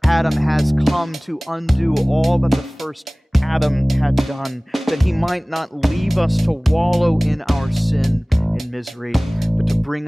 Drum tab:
HH |x-x-x-x-x-x-|x-x-x-x-x-x-|x-x-x-x-x---|x-x-x-x-x-x-|
SD |------o-----|------o-----|------o---oo|------o-----|
BD |o-----------|o-----------|o-----------|o-----o-----|

HH |x-x-x-x-x-x-|x-x-x-x-x-x-|
SD |------o-----|------o-----|
BD |o-----o-----|o-----o-----|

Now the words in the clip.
Adam, has come to undo all that the first Adam had done, that he might not leave us to wallow in our sin and misery, but to bring